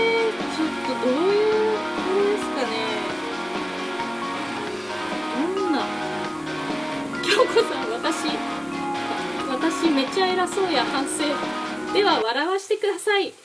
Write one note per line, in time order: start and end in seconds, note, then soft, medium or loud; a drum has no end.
0.00 0.12 F#2 medium
0.00 0.39 F#2 medium
0.00 1.52 F#2 medium
0.00 0.37 C#3 medium
0.00 0.18 F#3 medium
0.00 0.40 F#3 medium
0.00 0.16 A#3 medium
0.00 0.15 C#4 medium
0.05 0.17 A#4 medium
0.16 0.39 F#3 medium
0.16 0.39 A#3 medium
0.16 0.63 A#3 soft
0.16 0.40 C#4 medium
0.16 0.28 F4 medium
0.16 snare soft
0.16 closed hi-hat medium
0.28 0.39 F#4 medium
0.38 0.49 F#2 loud
0.38 0.84 C#3 medium
0.38 0.63 F#3 medium
0.38 1.57 F#3 medium
0.38 0.61 A#3 medium
0.38 0.61 C#4 medium
0.38 0.60 C#4 medium
0.38 snare loud
0.38 closed hi-hat medium
0.51 0.68 F#2 medium
0.61 1.08 F#3 soft
0.61 1.06 A#3 medium
0.61 1.50 A#3 medium
0.61 1.05 C#4 medium
0.61 0.73 F#4 medium
0.61 closed hi-hat medium
0.73 0.84 F4 medium
0.84 1.50 C#3 medium
0.84 0.96 A#3 medium
0.84 kick medium
0.84 closed hi-hat medium
0.95 1.07 F4 medium
1.06 1.16 F#2 medium
1.06 1.30 F#3 medium
1.06 1.29 A#3 medium
1.06 1.30 C#4 medium
1.06 1.18 C#4 medium
1.06 1.50 A#4 medium
1.06 closed hi-hat medium
1.17 1.45 F#2 medium
1.17 1.29 D#4 medium
1.29 1.50 F#2 medium
1.29 1.50 C#3 medium
1.29 1.52 F#3 medium
1.29 1.51 A#3 medium
1.29 1.51 C#4 medium
1.29 1.40 F4 medium
1.29 1.49 F4 medium
1.29 kick medium
1.29 snare soft
1.29 closed hi-hat medium
1.40 1.51 G#4 medium
1.51 1.96 G#2 medium
1.51 1.69 G#2 medium
1.51 3.07 G#2 medium
1.51 1.95 D#3 medium
1.51 1.76 G#3 medium
1.51 1.75 B3 medium
1.51 1.74 D#4 medium
1.51 1.74 F4 medium
1.51 kick loud
1.51 closed hi-hat medium
1.74 1.96 G#3 medium
1.74 2.19 B3 medium
1.74 1.96 B3 medium
1.74 1.85 D#4 medium
1.74 1.97 D#4 medium
1.74 closed hi-hat medium
1.85 1.96 F4 medium
1.96 2.06 G#2 medium
1.96 2.41 D#3 medium
1.96 2.20 G#3 medium
1.96 3.07 G#3 medium
1.96 2.18 B3 medium
1.96 2.08 C#4 medium
1.96 2.17 D#4 medium
1.96 snare medium
1.96 closed hi-hat medium
2.08 2.26 G#2 medium
2.08 2.19 D#4 medium
2.18 2.65 G#3 soft
2.18 2.64 B3 medium
2.18 3.07 B3 medium
2.18 2.30 C#4 medium
2.18 2.63 D#4 medium
2.18 kick medium
2.18 closed hi-hat soft
2.31 2.42 F#4 medium
2.42 3.07 D#3 medium
2.42 2.53 D#4 medium
2.42 kick medium
2.42 closed hi-hat medium
2.53 2.75 C#4 medium
2.64 2.73 G#2 medium
2.64 2.86 G#3 medium
2.64 2.87 B3 medium
2.64 2.88 D#4 medium
2.64 4.23 F#4 medium
2.64 closed hi-hat medium
2.75 3.02 B2 medium
2.75 2.87 B3 medium
2.86 3.08 G#2 medium
2.86 3.08 D#3 medium
2.86 3.08 G#3 medium
2.86 3.08 B3 medium
2.86 2.99 C#4 soft
2.86 3.09 D#4 medium
2.86 2.98 F4 medium
2.86 closed hi-hat medium
2.98 3.09 D#4 medium
2.98 3.10 D#4 soft
3.09 3.54 F#2 medium
3.09 4.67 F#2 medium
3.09 3.27 F#2 medium
3.09 3.53 C#3 medium
3.09 3.32 F#3 medium
3.09 3.32 A#3 medium
3.09 3.30 C#4 medium
3.09 3.21 F#4 medium
3.09 kick loud
3.09 closed hi-hat medium
3.21 3.32 A#4 medium
3.32 3.54 F#3 soft
3.32 3.55 A#3 medium
3.32 3.77 A#3 medium
3.32 3.55 C#4 medium
3.32 3.43 F4 medium
3.32 closed hi-hat medium
3.44 3.55 F#4 medium
3.54 3.63 F#2 loud
3.54 3.99 C#3 medium
3.54 4.64 F#3 medium
3.54 3.78 F#3 medium
3.54 3.77 A#3 medium
3.54 3.77 C#4 medium
3.54 3.76 C#4 medium
3.54 snare loud
3.54 closed hi-hat medium
3.66 3.83 F#2 medium
3.77 4.23 F#3 soft
3.77 4.22 A#3 soft
3.77 4.65 A#3 medium
3.77 4.21 C#4 soft
3.77 3.89 F#4 medium
3.77 snare soft
3.77 closed hi-hat medium
3.89 4.00 F4 medium
3.99 4.65 C#3 medium
3.99 4.10 A#3 medium
3.99 kick medium
3.99 snare soft
3.99 closed hi-hat medium
4.10 4.22 F4 medium
4.22 4.31 F#2 medium
4.22 4.45 F#3 medium
4.22 4.45 A#3 medium
4.22 4.33 C#4 medium
4.22 4.46 C#4 medium
4.22 4.65 A#4 medium
4.22 closed hi-hat medium
4.33 4.60 A#2 medium
4.33 4.44 D#4 medium
4.33 snare soft
4.45 4.66 F#2 medium
4.45 4.66 C#3 medium
4.45 4.66 F#3 medium
4.45 4.66 A#3 medium
4.45 4.67 C#4 medium
4.45 4.56 F4 medium
4.45 4.65 F4 medium
4.45 mid tom medium
4.56 4.67 G#4 medium
4.56 floor tom medium
4.67 5.01 G#2 medium
4.67 6.23 G#2 medium
4.67 4.89 F#4 medium
4.67 kick loud
4.67 crash medium
4.89 5.11 D#3 medium
4.89 5.11 G#3 medium
4.89 5.12 B3 medium
4.89 5.12 D#4 medium
4.89 6.23 D#4 soft
4.89 5.01 F4 medium
4.89 closed hi-hat soft
5.00 5.18 F#2 medium
5.00 5.12 D#4 medium
5.11 5.41 D#3 medium
5.11 5.41 G#3 medium
5.11 5.23 B3 medium
5.11 5.42 B3 medium
5.11 5.42 D#4 medium
5.11 snare medium
5.11 closed hi-hat medium
5.23 5.34 D#4 medium
5.34 5.69 F#2 medium
5.34 6.93 G#3 medium
5.34 5.80 B3 soft
5.34 5.45 F4 medium
5.34 closed hi-hat soft
5.46 5.57 F#4 medium
5.56 5.68 D#4 medium
5.56 6.96 G#4 soft
5.56 closed hi-hat medium
5.67 5.90 F4 medium
5.79 5.97 G#2 medium
5.79 6.00 D#3 medium
5.79 6.23 D#3 medium
5.79 6.00 G#3 medium
5.79 6.01 B3 medium
5.79 6.23 B3 medium
5.79 6.01 D#4 medium
5.79 closed hi-hat soft
5.89 6.01 D#4 medium
6.01 6.11 D#2 medium
6.01 6.24 D#3 medium
6.01 6.24 G#3 medium
6.01 6.25 B3 medium
6.01 6.25 D#4 medium
6.01 6.13 F#4 medium
6.01 closed hi-hat soft
6.13 6.22 G#2 medium
6.13 6.24 F4 medium
6.24 6.58 D#2 medium
6.24 7.81 D#3 medium
6.24 6.36 D#4 medium
6.24 kick loud
6.24 closed hi-hat medium
6.35 6.47 C#4 medium
6.46 6.68 D#3 medium
6.46 6.68 F#3 medium
6.46 6.69 A#3 medium
6.46 6.69 D#4 medium
6.46 8.05 F4 soft
6.46 6.58 F#4 medium
6.46 closed hi-hat medium
6.57 6.76 C#2 medium
6.57 6.69 C#4 medium
6.68 6.99 D#3 medium
6.68 6.99 F#3 medium
6.68 6.92 A#3 medium
6.68 6.99 A#3 medium
6.68 6.99 D#4 medium
6.68 snare medium
6.68 closed hi-hat medium
6.91 7.27 C#2 medium
6.91 7.80 F#3 medium
6.91 7.03 C#4 medium
6.91 7.38 C#4 medium
6.91 kick medium
6.91 closed hi-hat medium
7.02 7.14 A#3 medium
7.13 7.25 F4 medium
7.13 7.81 B4 medium
7.13 kick medium
7.13 closed hi-hat medium
7.25 7.37 D#4 medium
7.37 7.55 D#2 medium
7.37 7.80 A#2 medium
7.37 7.59 D#3 medium
7.37 7.59 F#3 medium
7.37 7.59 A#3 medium
7.37 8.51 C#4 medium
7.37 7.60 D#4 medium
7.37 7.48 F4 medium
7.37 closed hi-hat medium
7.48 7.60 F#4 medium
7.59 7.69 A#1 medium
7.59 7.83 D#3 medium
7.59 7.83 F#3 medium
7.59 7.83 A#3 medium
7.59 7.71 D#4 medium
7.59 7.83 D#4 medium
7.59 kick medium
7.59 snare soft
7.59 closed hi-hat medium
7.70 7.80 B1 medium
7.70 7.80 F4 medium
7.82 8.17 A#1 medium
7.82 8.94 A#2 medium
7.82 8.05 F4 medium
7.82 kick loud
7.82 closed hi-hat medium
8.04 8.26 A#2 medium
8.04 8.26 F3 medium
8.04 8.27 A#3 medium
8.04 8.27 C#4 medium
8.04 8.16 D#4 medium
8.04 9.38 F4 soft
8.04 closed hi-hat medium
8.15 8.34 G#1 medium
8.15 8.27 C#4 medium
8.26 8.57 A#2 medium
8.26 8.57 F3 medium
8.26 8.38 A#3 medium
8.26 8.57 A#3 medium
8.26 8.57 C#4 medium
8.26 snare medium
8.26 closed hi-hat medium
8.38 8.50 C#4 medium
8.48 8.85 G#1 medium
8.48 9.38 F3 medium
8.48 8.95 C#4 soft
8.48 8.61 D#4 medium
8.48 closed hi-hat medium
8.61 8.73 F4 medium
8.72 8.84 C#4 medium
8.72 9.42 G#4 medium
8.72 snare soft
8.72 closed hi-hat medium
8.83 9.06 F4 medium
8.95 9.13 A#1 medium
8.95 9.38 A#2 medium
8.95 9.16 A#2 medium
8.95 9.16 F3 medium
8.95 9.17 A#3 medium
8.95 9.17 C#4 medium
8.95 9.38 C#4 soft
8.95 snare soft
8.95 closed hi-hat medium
9.06 9.18 D#4 medium
9.17 9.26 F2 medium
9.17 9.40 A#2 medium
9.17 9.40 F3 medium
9.17 9.40 A#3 medium
9.17 9.41 C#4 medium
9.17 9.29 F#4 medium
9.17 closed hi-hat medium
9.28 9.38 G#1 medium
9.28 9.40 F4 medium
9.39 9.74 F#1 medium
9.39 10.72 F#2 medium
9.39 9.51 D#4 medium
9.39 kick loud
9.39 closed hi-hat medium
9.51 9.62 C#4 medium
9.61 9.83 C#3 medium
9.61 9.84 F#3 medium
9.61 9.84 A#3 medium
9.61 9.84 C#4 medium
9.61 10.95 F4 medium
9.61 9.73 F#4 medium
9.61 closed hi-hat soft
9.73 9.91 F1 medium
9.73 9.85 C#4 medium
9.84 10.14 C#3 medium
9.84 10.14 F#3 medium
9.84 10.07 A#3 medium
9.84 10.14 A#3 medium
9.84 10.15 C#4 medium
9.84 snare medium
9.84 closed hi-hat medium
10.06 10.43 F1 medium
10.06 10.99 F#3 medium
10.06 10.95 A#3 medium
10.06 10.19 C#4 medium
10.06 kick medium
10.06 closed hi-hat medium
10.18 10.30 A#3 medium
10.30 10.41 F4 medium
10.30 kick medium
10.30 high tom soft
10.42 10.53 D#4 medium
10.52 10.70 F#1 medium
10.52 10.73 C#3 medium
10.52 10.74 F#3 medium
10.52 10.74 A#3 medium
10.52 10.74 C#4 medium
10.52 10.64 F4 medium
10.52 kick medium
10.64 10.75 F#4 medium
10.64 mid tom medium
10.73 10.84 C#2 medium
10.73 10.96 F#2 medium
10.73 10.97 C#3 medium
10.73 10.98 F#3 medium
10.73 10.98 A#3 medium
10.73 10.98 C#4 medium
10.73 10.86 D#4 medium
10.73 snare medium
10.86 10.95 F#1 medium
10.86 10.98 F4 medium
10.86 snare medium
10.96 11.31 G#1 medium
10.96 12.22 G#2 medium
10.96 11.20 F#4 medium
10.96 kick loud
10.96 closed hi-hat medium
11.19 11.41 D#3 medium
11.19 11.41 G#3 medium
11.19 11.42 B3 medium
11.19 12.22 D#4 soft
11.19 11.42 D#4 medium
11.19 11.32 F4 medium
11.19 closed hi-hat medium
11.31 11.48 F#1 medium
11.31 11.43 D#4 medium
11.42 11.72 D#3 medium
11.42 11.72 G#3 medium
11.42 11.72 B3 medium
11.42 11.54 B3 medium
11.42 11.72 D#4 medium
11.42 snare medium
11.42 closed hi-hat medium
11.55 11.66 D#4 medium
11.64 11.99 F#1 medium
11.64 12.22 G#3 medium
11.64 12.09 B3 medium
11.64 11.77 F4 medium
11.64 closed hi-hat medium
11.78 11.88 F#4 medium
11.87 11.99 D#4 medium
11.87 12.22 G#4 medium
11.87 closed hi-hat medium
12.00 12.22 F4 medium
12.09 12.22 G#1 medium
12.09 12.22 D#3 medium
12.09 12.22 G#3 medium
12.09 12.22 B3 medium
12.09 12.22 D#4 medium
12.09 closed hi-hat medium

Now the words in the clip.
ちょっとどういうあれですかね。どんな京子さん私あ私めっちゃ偉そうや反省。では笑わしてください。